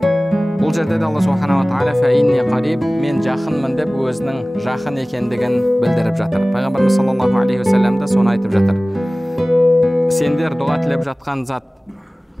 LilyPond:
\new Staff \with { instrumentName = "Nylon-string guitar" } { \time 3/4 \key e \major \tempo 4 = 68 << { cis''2 b'8 fis'8 | e'2~ e'8 b'8 | \key e \minor e''8 d''8 c''8 b'8 a'4 | g'4 b'4 r8 e''8 | } \\ { \tuplet 3/2 { e8 gis8 <gis b>8 a,8 fis8 <fis cis'>8 b,8 a8 <a dis'>8 } | \tuplet 3/2 { e8 gis8 b8 gis8 b8 gis8 b8 gis8 b8 } | e8 <g b>8 <g b>8 <g b>8 <g b>8 <g b>8 | g,8 <e b>8 <e b>8 <e b>8 <e b>8 <e b>8 | } >> }